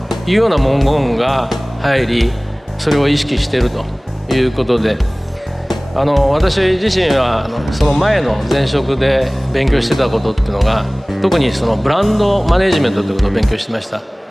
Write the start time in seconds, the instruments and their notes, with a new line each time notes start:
0.10 picked electric bass A#1, snare, open hi-hat
0.57 picked electric bass A#1, kick, open hi-hat
0.81 picked electric bass A#1, kick, open hi-hat
1.27 picked electric bass A#1, open hi-hat
1.51 picked electric bass A#1, snare, open hi-hat
1.97 picked electric bass G#1, open hi-hat
2.21 picked electric bass G#1, kick, open hi-hat
2.68 picked electric bass G#1, open hi-hat
2.91 picked electric bass G#1, snare, open hi-hat
3.37 picked electric bass G#1, kick, open hi-hat
3.61 picked electric bass G#1, kick, open hi-hat
4.07 picked electric bass G#1, open hi-hat
4.30 picked electric bass G#1, snare, open hi-hat
4.77 picked electric bass D#2, open hi-hat
5.00 picked electric bass F1, kick, open hi-hat
5.47 picked electric bass F1, open hi-hat
5.70 picked electric bass F1, snare, open hi-hat
6.16 picked electric bass F1, kick, open hi-hat
6.40 picked electric bass F1, kick, open hi-hat
6.86 picked electric bass F1, open hi-hat
7.10 picked electric bass F1, snare, open hi-hat
7.56 picked electric bass D2, high tom
7.68 floor tom
7.80 picked electric bass C2, kick, crash
8.28 picked electric bass C2
8.40 snare
8.51 picked electric bass C2, snare, open hi-hat
8.97 picked electric bass C2
9.21 picked electric bass C2, open hi-hat
9.67 picked electric bass A#2, kick
9.91 picked electric bass C2, snare, open hi-hat
10.38 picked electric bass C2, kick
10.61 picked electric bass C2, kick, open hi-hat
11.08 picked electric bass G2, snare
11.31 picked electric bass C2, snare, open hi-hat
12.02 picked electric bass A#1, open hi-hat
12.49 kick
12.72 picked electric bass G2, snare, open hi-hat
13.19 picked electric bass G2, kick
13.43 picked electric bass C2, kick, open hi-hat